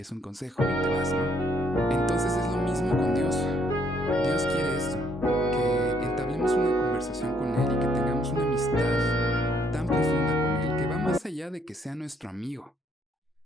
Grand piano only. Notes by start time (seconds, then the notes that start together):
0.58 F#1 F#2 C#4 D#4 F#4 A#4
1.73 A#1 A#2 D4 F4 G#4 A#4
2.89 F#1 F#2 C#4 D#4 F4 A#4
2.98 F#4
4.06 C#4 D#4 F#4 C#5
5.22 G#1 G#2 B3 D#4 F#4 G#4
6.39 B3 D#4 F#4 G#4
7.56 C#2 C#3 B3 C#4 F4 G#4
8.71 A#1 A#2 B3 D4 G#4 A#4
9.89 D#2 D#3 C#4 D#4 F#4 A#4
11.05 F#3 C#4 D#4 B4
11.14 C#5